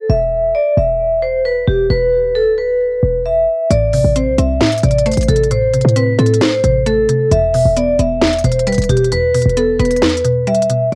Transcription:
0.10 0.53 E1 loud
0.10 0.52 E5 loud
0.55 0.72 D5 medium
0.77 1.64 E1 loud
0.77 1.20 E5 medium
1.22 1.40 C5 medium
1.45 1.63 B4 medium
1.67 1.89 E1 loud
1.67 1.85 G4 medium
1.90 2.48 E1 loud
1.90 2.32 B4 loud
2.35 2.53 A4 medium
2.46 3.00 D1 loud
2.58 3.21 B4 medium
3.03 3.46 E1 loud
3.26 3.68 E5 medium
3.70 4.03 A1 loud
3.70 4.60 A2 medium
3.70 4.13 D5 loud
3.70 closed hi-hat medium
3.93 4.82 C3 medium
3.93 open hi-hat medium
4.04 4.28 A1 loud
4.16 4.37 C4 medium
4.16 4.33 C5 medium
4.16 closed hi-hat medium
4.27 4.38 B1 loud
4.38 4.60 C2 loud
4.38 5.51 C4 loud
4.38 4.81 E5 medium
4.38 closed hi-hat medium
4.61 5.50 A2 medium
4.61 snare loud
4.61 closed hi-hat soft
4.66 closed hi-hat medium
4.72 closed hi-hat medium
4.78 closed hi-hat medium
4.83 5.16 A1 loud
4.83 5.27 C3 medium
4.83 5.01 D5 medium
4.83 closed hi-hat medium
4.91 closed hi-hat medium
4.98 closed hi-hat medium
5.06 6.19 A3 loud
5.06 5.24 C5 medium
5.06 closed hi-hat medium
5.11 closed hi-hat medium
5.13 closed hi-hat medium
5.17 5.28 A1 loud
5.17 closed hi-hat medium
5.21 closed hi-hat soft
5.23 closed hi-hat medium
5.28 5.83 A1 loud
5.28 5.72 C3 medium
5.28 5.46 A4 medium
5.28 closed hi-hat medium
5.36 closed hi-hat medium
5.43 closed hi-hat soft
5.51 6.40 A2 medium
5.51 5.93 C5 medium
5.51 closed hi-hat medium
5.74 6.63 C3 medium
5.74 closed hi-hat medium
5.81 6.17 A2 loud
5.81 closed hi-hat medium
5.89 closed hi-hat soft
5.96 6.17 C4 medium
5.96 6.14 B4 medium
5.96 closed hi-hat medium
6.19 6.62 A2 loud
6.19 7.31 C4 loud
6.19 6.36 A4 medium
6.19 closed hi-hat soft
6.26 closed hi-hat medium
6.34 closed hi-hat medium
6.41 7.31 A2 medium
6.41 6.59 C5 medium
6.41 snare loud
6.41 closed hi-hat medium
6.64 7.07 A1 loud
6.64 7.08 C3 medium
6.64 6.81 C5 medium
6.64 closed hi-hat medium
6.86 7.31 A3 loud
6.86 7.29 A4 medium
6.86 closed hi-hat medium
7.09 7.31 C3 medium
7.09 closed hi-hat medium
7.31 7.64 E1 loud
7.31 8.21 E2 medium
7.31 7.74 E5 loud
7.31 closed hi-hat medium
7.54 8.43 B2 medium
7.54 open hi-hat medium
7.65 7.98 E1 loud
7.76 7.98 B3 medium
7.76 7.94 D5 medium
7.76 closed hi-hat medium
7.99 8.42 E1 loud
7.99 9.12 B3 medium
7.99 8.42 E5 medium
7.99 closed hi-hat medium
8.21 9.11 E2 medium
8.21 snare loud
8.21 closed hi-hat soft
8.27 closed hi-hat medium
8.33 closed hi-hat medium
8.39 closed hi-hat medium
8.44 8.77 E1 loud
8.44 8.88 B2 medium
8.44 8.62 C5 medium
8.44 closed hi-hat medium
8.52 closed hi-hat medium
8.59 closed hi-hat medium
8.67 9.80 G3 loud
8.67 8.85 B4 medium
8.67 closed hi-hat medium
8.72 closed hi-hat medium
8.74 closed hi-hat medium
8.78 8.89 E1 loud
8.78 closed hi-hat medium
8.82 closed hi-hat soft
8.84 closed hi-hat medium
8.89 9.22 E1 loud
8.89 9.33 B2 medium
8.89 9.07 G4 medium
8.89 closed hi-hat medium
8.97 closed hi-hat medium
9.04 closed hi-hat soft
9.12 10.01 E2 medium
9.12 9.54 B4 loud
9.12 closed hi-hat medium
9.34 10.23 B2 medium
9.34 closed hi-hat medium
9.34 open hi-hat medium
9.42 9.78 E1 loud
9.42 closed hi-hat soft
9.49 closed hi-hat soft
9.57 9.78 B3 medium
9.57 9.75 A4 medium
9.57 closed hi-hat medium
9.79 10.01 E1 loud
9.79 10.92 B3 loud
9.79 10.43 B4 medium
9.79 closed hi-hat soft
9.85 closed hi-hat medium
9.91 closed hi-hat medium
9.96 closed hi-hat medium
10.02 10.92 E2 medium
10.02 snare loud
10.02 closed hi-hat soft
10.10 closed hi-hat medium
10.17 closed hi-hat medium
10.25 10.69 B2 medium
10.25 closed hi-hat medium
10.47 10.92 G3 loud
10.47 10.90 E5 medium
10.47 closed hi-hat soft
10.55 closed hi-hat medium
10.62 closed hi-hat medium
10.70 10.92 B2 medium
10.70 closed hi-hat medium

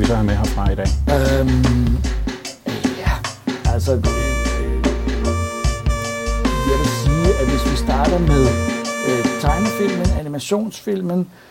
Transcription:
0.00 0.22 G#1 loud
0.00 snare loud
0.04 closed hi-hat medium
0.04 darbuka tek medium
0.27 0.43 C#2 medium
0.27 snare soft
0.44 0.65 G#1 medium
0.44 snare medium
0.44 closed hi-hat medium
0.66 kick medium
0.85 1.43 C#2 loud
0.85 kick loud
0.85 closed hi-hat medium
1.07 snare soft
1.25 snare soft
1.25 closed hi-hat medium
1.47 2.07 C#2 medium
1.47 snare soft
1.64 snare loud
1.64 closed hi-hat medium
1.64 darbuka tek medium
1.87 kick medium
2.04 2.24 G#1 loud
2.04 snare soft
2.04 closed hi-hat medium
2.27 snare soft
2.45 closed hi-hat medium
2.67 snare soft
2.84 snare loud
2.84 closed hi-hat medium
3.07 kick medium
3.24 closed hi-hat medium
3.24 darbuka tek medium
3.47 snare medium
3.65 4.01 F2 medium
3.65 kick loud
3.65 closed hi-hat medium
3.86 closed hi-hat soft
4.03 4.63 A#1 loud
4.03 4.23 A#3 medium
4.03 10.20 A#3 medium
4.03 4.23 F4 medium
4.03 4.24 G#4 medium
4.03 10.20 A#4 medium
4.03 4.61 D5 loud
4.03 4.25 D5 loud
4.03 kick loud
4.03 closed hi-hat medium
4.45 snare soft
4.45 closed hi-hat medium
4.66 5.26 A#1 medium
4.83 5.20 A#3 medium
4.83 5.20 F4 medium
4.83 5.21 G#4 medium
4.83 5.21 D5 medium
4.83 snare loud
4.83 closed hi-hat medium
4.83 darbuka tek medium
5.07 snare medium
5.22 5.44 F2 loud
5.22 7.19 A#3 medium
5.22 7.20 F4 medium
5.22 7.21 G#4 medium
5.22 closed hi-hat medium
5.26 5.81 D5 medium
5.26 7.22 D5 medium
5.64 kick medium
5.64 closed hi-hat medium
5.86 6.40 D5 medium
5.86 kick loud
6.04 closed hi-hat medium
6.26 6.61 G#1 loud
6.26 closed hi-hat soft
6.45 7.01 C5 medium
6.45 snare loud
6.45 closed hi-hat medium
6.45 darbuka tek medium
6.66 6.82 A#1 medium
6.66 snare soft
6.84 7.04 A#2 medium
6.84 snare medium
6.84 closed hi-hat medium
7.06 7.79 D5 medium
7.06 kick medium
7.23 7.83 A#1 loud
7.23 8.00 A#3 medium
7.23 8.00 F4 medium
7.23 8.01 G#4 medium
7.23 8.01 D5 medium
7.23 kick loud
7.23 closed hi-hat medium
7.47 snare soft
7.65 snare medium
7.65 closed hi-hat medium
7.87 8.46 A#1 medium
7.87 snare soft
8.03 8.40 A#3 medium
8.03 8.40 F4 medium
8.03 8.41 G#4 medium
8.03 8.41 D5 medium
8.03 snare loud
8.03 closed hi-hat medium
8.03 darbuka tek medium
8.27 8.80 D5 medium
8.27 kick medium
8.44 8.64 F2 loud
8.44 8.63 A#3 medium
8.44 8.63 F4 medium
8.44 8.64 G#4 medium
8.44 8.65 D5 medium
8.44 snare soft
8.44 closed hi-hat medium
8.68 snare soft
8.85 9.41 D5 loud
8.85 closed hi-hat medium
9.07 snare soft
9.24 snare loud
9.24 closed hi-hat medium
9.46 10.00 D5 medium
9.46 kick loud
9.65 closed hi-hat medium
9.65 darbuka tek medium
9.87 snare soft
10.04 10.20 D2 medium
10.04 kick loud
10.04 closed hi-hat medium

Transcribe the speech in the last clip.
vi så have med herfra i dag? Øhm, ja, altså, øh, øh, jeg vil sige, at hvis vi starter med øh, tegnefilmen, animationsfilmen,